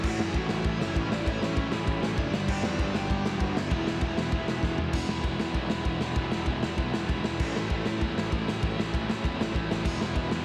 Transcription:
Already playing: A2 E3 A3 C#4 E4 A4
0.03 A1 A2 E3 A3 C#4 E4 F#4, kick, crash
0.08 F#5
0.19 F#2 A2 E3 A3 C#4 E4, snare
0.23 G#4 G#5
0.33 A1 A2 E3 A3 C#4 E4 F#4 F#5, kick, ride
0.49 A1 A2 E3 A3 C#4 E4, snare
0.64 A1 A2 E3 A3 C#4 E4 E5, kick, ride
0.80 F#1 A2 E3 A3 C#4 E4 E5, snare
0.95 A1 A2 E3 A3 C#4 E4 C#5, kick, ride
1.09 A2 E3 A3 C#4 D4 E4 D5, snare
1.23 A1 A2 E3 A3 C#4 E4 E5, kick, ride
1.28 E4
1.39 A1 A2 E3 A3 C#4 E4
1.43 C#4 C#5, snare
1.53 A1 A2 E3 A3 C#4 E4, kick, ride
1.58 E3 A3
1.69 A1 A2 E3 A3 C#4 E4, snare
1.74 A2 E3
1.85 A1 A2 E3 A3 C#4 E4, kick, ride
2.00 A1 A2 E3 A3 C#4 E4, snare
2.04 A2
2.15 F#1 A2 E3 A3 C#4 D4 E4, kick, ride
2.19 D5
2.31 G1 G2 D3 G3 B3 D4, snare
2.36 B3 D4
2.46 G1 G2 D3 G3 B3 D4 G4 G5, kick, crash
2.61 E2 G2 D3 G3 B3 D4 A4 A5, snare
2.78 G1 G2 D3 G3 B3 D4, kick, ride
2.92 G1 G2 D3 G3 B3 D4 G4 G5, snare
2.96 G2
3.08 G1 G2 D3 G3 B3 D4, kick, ride
3.22 E1 G2 D3 G3 B3 D4, snare
3.27 G2
3.39 G1 G2 D3 G3 B3 D4 F#4 F#5, kick, ride
3.56 G2 D3 G3 B3 D4 E4 E5, snare
3.70 E1 E2 B2 E3 G#3 B3 E4, kick, ride
3.87 E1 E3 G#3 B3 E4, snare
4.01 E1 E3 G#3 B3 E4, kick, ride
4.17 E1 E2 B2 E3 G#3 B3 E4, snare
4.31 E1 E3 G#3 B3 E4, kick, ride
4.48 E1 E3 G#3 B3 E4, snare
4.62 E1 E2 B2 E3 G#3 B3 E4, kick, snare
4.78 E1 E3 G#3 B3 E4, floor tom
4.93 E1 E2 B2 E3 G#3 B3 E4, kick, crash
5.08 E1 E2 B2 E3 G#3 B3 E4, snare
5.23 E1 E2 B2 E3 G#3 B3 E4, kick, ride
5.39 E2 B2 E3 G#3 B3 E4, snare
5.54 B1 E2 B2 E3 G#3 B3 E4, kick, ride
5.70 E1 E2 B2 E3 G#3 B3 E4, snare
5.85 E1 E2 B2 E3 G#3 B3 E4, kick, ride
6.01 E1 E2 B2 E3 G#3 B3 E4, snare
6.16 E1 E2 B2 E3 G#3 B3 E4, kick, ride
6.31 E1 E2 B2 E3 G#3 B3 E4, snare
6.46 E1 E2 B2 E3 G#3 B3 E4, kick, ride
6.63 E2 B2 E3 G#3 B3 E4, snare
6.77 B1 E2 B2 E3 G#3 B3 E4, kick, ride
6.93 E1 E2 B2 E3 G#3 B3 E4, snare
7.09 E1 E2 B2 E3 G#3 B3, kick, ride
7.13 E4
7.24 E1 E2 B2 E3 G#3 B3 E4, snare
7.40 A1 A2 E3 A3 C#4 E4, kick, crash
7.56 A1 A2 E3 A3 C#4 E4, snare
7.70 A1 A2 E3 A3 C#4 E4, kick, ride
7.86 A2 E3 A3 C#4 E4, snare
8.01 E2 A2 E3 A3 C#4 E4, kick, ride
8.17 A1 A2 E3 A3 C#4 E4, snare
8.32 A1 A2 E3 A3 C#4 E4, kick, ride
8.46 A1 A2 E3 A3 C#4 E4, snare
8.62 A1 A2 E3 A3 C#4 E4, kick, ride
8.77 A1 A2 E3 A3 C#4 E4, snare
8.93 A1 A2 E3 A3 C#4 E4, kick, ride
9.08 A2 E3 A3 C#4 E4, snare
9.24 E2 A2 E3 A3 C#4 E4, kick, ride
9.38 A1 A2 E3 A3 C#4 E4, snare
9.52 A1 A2 E3 A3 C#4 E4, kick, ride
9.69 A1 A2 E3 A3 C#4 E4, snare
9.82 E1 E3 G#3 B3 E4, kick, crash
9.86 E2 B2 E3 E4
9.99 E1 E2 B2 E3 G#3 B3 E4, snare
10.14 E1 E2 E3 G#3 B3 E4, kick, ride
10.18 B2 E3
10.29 E2 B2 E3 G#3 B3 E4, snare
10.33 E2

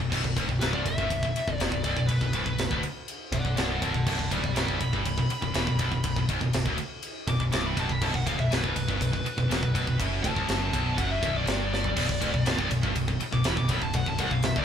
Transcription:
0.00 B0 B1, kick
0.11 B0 B1, kick, crash
0.24 B0 B1, kick
0.36 D1 D2, kick, ride
0.49 B0 B1, kick
0.60 B0 B1 B4, snare, ride
0.73 C1 C2 D5, kick
0.85 B0 B1 E5, kick, ride
0.98 G1 G2, kick
1.10 B0 B1, kick, ride
1.22 B0 B1, kick
1.34 muted picked electric bass stroke, muted distorted electric guitar stroke, ride
1.47 B0 B1, kick
1.54 D5
1.59 E1 E2, snare, ride
1.72 B0 B1, kick
1.84 B0 B1 D5, kick, ride
1.96 B0 B1, kick
2.07 B0 B1 B4, kick, ride
2.21 B0 B1, kick
2.33 C1 C2 B4, kick, ride
2.46 B0 B1, kick
2.58 B0 B1, snare, ride
2.70 D1 D2, kick
2.83 ride
3.08 ride
3.32 B0 B1 D5 F#5, kick, ride
3.45 B0 B1, kick
3.56 C1 C2 D5 F#5, snare, ride
3.82 B0 B1 F#5 A5, kick, ride
3.94 B0 B1, kick
4.06 B0 B1 F#5 A5, kick, crash
4.19 B0 B1, kick
4.31 D1 D2 D5 B5, kick, ride
4.44 B0 B1, kick
4.55 B0 B1 D5 B5, snare, ride
4.68 C1 C2, kick
4.80 B0 B1 B5, kick, ride
4.93 G1 G2, kick
5.05 B0 B1, kick, ride
5.17 B0 B1, kick
5.28 muted picked electric bass stroke, muted distorted electric guitar stroke, ride
5.42 B0 B1, kick
5.53 E1 E2, snare, ride
5.67 B0 B1, kick
5.79 B0 B1, kick, ride
5.91 B0 B1, kick
6.04 B0 B1, kick, ride
6.16 B0 B1, kick
6.28 C1 C2, kick, ride
6.41 B0 B1, kick
6.53 B0 B1, snare, ride
6.65 D1 D2, kick
6.78 ride
7.03 ride
7.27 B0 B1 D6, kick, ride
7.40 B0 B1, kick
7.52 C1 C2 D6, snare, ride
7.66 B5
7.77 B0 B1 A5, kick, ride
7.89 B0 B1 B5, kick
8.01 B0 B1 A5, kick, crash
8.14 B0 B1 F#5, kick
8.27 D1 D2 F5, kick, ride
8.38 B0 B1 E5, kick
8.51 B0 B1 B4, snare, ride
8.63 C1 C2, kick
8.76 B0 B1, kick, ride
8.88 G1 G2, kick
9.01 B0 B1, kick, ride
9.13 B0 B1, kick
9.25 muted picked electric bass stroke, muted distorted electric guitar stroke, ride
9.38 B0 B1, kick
9.49 E1 E2, snare, ride
9.62 B0 B1, kick
9.75 B0 B1, kick, ride
9.87 B0 B1, kick
10.00 F#1 F#2, kick, ride
10.23 D1 D2 A5, kick, ride
10.36 C1 C2, kick
10.49 F#1 F#2, snare, ride
10.73 B0 B1, kick, ride
10.98 F#1 F#2 F#5, kick, ride
11.10 E5
11.22 B0 B1, kick, ride
11.36 D5
11.47 G1 G2, snare, ride
11.74 D5, snare
11.84 floor tom
11.96 B0 B1, kick, crash, splash
12.09 B0 B1, kick
12.21 D1 D2, kick, ride
12.34 B0 B1, kick
12.45 B0 B1, snare, ride
12.58 C1 C2, kick
12.71 B0 B1, kick, ride
12.83 G1 G2, kick
12.95 B0 B1, kick, ride
13.07 B0 B1, kick
13.20 muted distorted electric guitar stroke, muted picked electric bass stroke, ride
13.32 B0 B1 D6, kick
13.44 E1 E2 B5, snare, ride
13.57 B0 B1 D6, kick
13.69 B0 B1 B5, kick, ride
13.81 B0 B1 A5, kick
13.93 B0 B1 F#5, kick, ride
14.06 B0 B1 A5, kick
14.18 C1 C2 F#5, kick, ride
14.31 B0 B1 F5, kick
14.43 B0 B1 E5, snare, ride
14.56 D1 D2 D5, kick

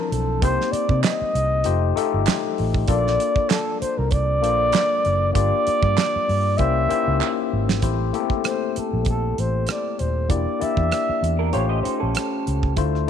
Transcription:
Already playing: F3 C4 D4 E4 A#4 A5
0.11 B1 A4, closed hi-hat
0.41 C2 A#3 C4 D#4 G4 C5, kick, closed hi-hat
0.61 snare
0.72 D5, muted fingered electric bass stroke, closed hi-hat
0.89 C3, kick
1.03 D#5, snare, clap, closed hi-hat
1.21 muted fingered electric bass stroke
1.35 C2, closed hi-hat
1.64 F1 A3 D#4 F4 G4 C5, closed hi-hat
1.96 A3 D#4 F4 G4 A4, closed hi-hat
2.14 G1
2.26 snare, clap, closed hi-hat
2.58 A1, open hi-hat
2.74 kick
2.88 A#1 A#3 D4 F4 A4 D5, kick, closed hi-hat
3.07 snare
3.20 closed hi-hat
3.36 kick
3.49 A4, snare, clap, closed hi-hat
3.81 C5, muted fingered electric bass stroke, closed hi-hat
3.98 C2 A#4
4.11 D5, kick, closed hi-hat
4.42 A#1 A#3 D4 F4 A4 C5, closed hi-hat
4.50 D5
4.72 snare, clap, closed hi-hat
5.05 F#1, closed hi-hat
5.33 G1 A#3 D4 F4 G4 D5, kick, closed hi-hat
5.67 muted fingered electric bass stroke, closed hi-hat
5.83 G2, kick
5.97 snare, clap, closed hi-hat
6.16 muted fingered electric bass stroke
6.29 G2, open hi-hat
6.58 C2 A#3 C#4 E4 G4 C5 E5, kick, closed hi-hat
6.89 A#3 C#4 D#4 G4 C5, closed hi-hat
6.96 E4
7.08 C#2
7.21 clap
7.53 G#1
7.69 snare
7.81 A1 A3 C4 E4 G4 C5, kick, closed hi-hat
8.13 A3 A#3 E4 G4 A4, closed hi-hat
8.20 C4
8.30 kick
8.44 C5, cross-stick, closed hi-hat
8.76 A4, muted fingered electric bass stroke, closed hi-hat
8.93 A#1
9.05 A4, kick, closed hi-hat
9.38 A1 C5, closed hi-hat
9.67 cross-stick, closed hi-hat
9.71 D5
9.99 D#1 C5, closed hi-hat
10.29 E1 A#3 D4 E4 G4 D5, kick, closed hi-hat
10.60 A#3 D4 E4 G4 D5 E5, muted fingered electric bass stroke, closed hi-hat
10.77 E2, kick
10.92 cross-stick, closed hi-hat
11.09 muted fingered electric bass stroke
11.23 E2, closed hi-hat
11.39 D4 A#4
11.53 A1 A3 C#4 F4 G4 C5 C#5, closed hi-hat
11.69 G4 D#5
11.83 D#4 C5, closed hi-hat
12.00 A#1 C#4 A4
12.15 cross-stick, closed hi-hat
12.47 C#2, closed hi-hat
12.63 kick
12.76 D2 A3 D4 E4 F4 C5, kick, closed hi-hat
12.95 cross-stick

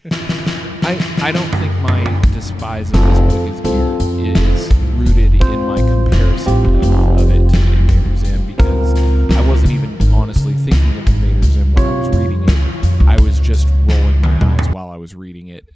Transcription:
0.11 snare
0.29 snare
0.46 snare
0.82 snare
1.00 snare
1.17 snare
1.35 snare
1.53 mid tom
1.88 mid tom
2.06 mid tom
2.24 F1, kick, closed hi-hat
2.59 closed hi-hat
2.94 F1 C4 F4 A4, snare, closed hi-hat
3.29 F2, closed hi-hat
3.64 C2 C4 F4 A4, closed hi-hat
4.00 F2, closed hi-hat
4.35 F1, snare, closed hi-hat
4.71 C2, kick, closed hi-hat
5.06 F1, closed hi-hat
5.40 C4 F4 C5, kick, closed hi-hat
5.77 A1, closed hi-hat
6.12 F1, snare, closed hi-hat
6.46 A1 C4 F4 G4, closed hi-hat
6.65 F1
6.82 F1, closed hi-hat
7.18 closed hi-hat
7.53 snare, closed hi-hat
7.89 kick, closed hi-hat
8.06 F1
8.25 closed hi-hat
8.58 C#2 C4 F4 A#4, kick, closed hi-hat
8.95 snare, closed hi-hat
9.29 C#2, snare, closed hi-hat
9.65 C#3, closed hi-hat
10.00 G#1, closed hi-hat
10.36 C#3, closed hi-hat
10.71 C#2, snare, closed hi-hat
11.07 G#1, kick, closed hi-hat
11.42 C#2, closed hi-hat
11.76 C3 F4 C#5, kick, closed hi-hat
12.12 F2, closed hi-hat
12.48 C#2, snare, closed hi-hat
12.83 F2, closed hi-hat
13.00 C#2
13.18 C#2, kick, closed hi-hat
13.54 closed hi-hat
13.89 snare
14.24 high tom
14.41 D#2, mid tom
14.59 mid tom

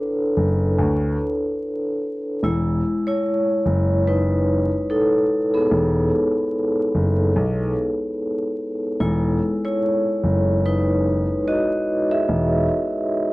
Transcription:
Already playing: D4 A4 B4
0.37 F#1
0.79 D2
2.43 E1 G#3 E4
3.07 E4 C#5
3.66 F#1
4.08 D#4 B4
4.90 D#4 A4
5.54 B3 G#4
5.71 E1
6.95 F#1
7.36 B1
9.00 E1 G#3 E4
9.65 E4 C#5
10.24 F#1
10.66 D#4 B4
11.48 F#4 D#5
12.11 G#4 E5
12.29 E1

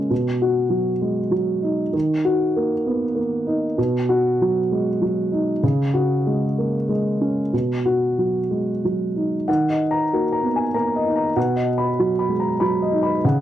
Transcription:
Already playing: C#3 G#3 A#3 C#4 F#4
0.10 B2
0.42 F#4
0.70 F#3
1.01 G#3
1.31 F#3
1.62 D#4
1.93 D#3
2.25 F#4
2.56 A#3
2.87 B3
3.15 A#3
3.47 D#4
3.78 B2
4.09 F#4
4.41 F#3
4.71 G#3
5.02 F#3
5.32 D#4
5.63 C#3
5.94 F#4
6.27 G#3
6.58 A#3
6.89 G#3
7.21 C#4
7.53 B2
7.86 F#4
8.18 F#3
8.51 G#3
8.85 F#3
9.16 D#4
9.48 D#3 F#5
9.70 D#5
9.91 A#5
10.13 A#3 F#4
10.32 A#5
10.43 B3
10.56 G#5
10.74 A#3 A#5
10.96 D#5
11.06 D#4
11.16 A#5
11.36 B2 F#5
11.56 D#5
11.78 B5
11.99 F#3 F#4
12.19 B5
12.29 G#3
12.40 A#5
12.60 F#3 B5
12.82 D#5
12.92 D#4
13.03 B5
13.25 C#3 F#5

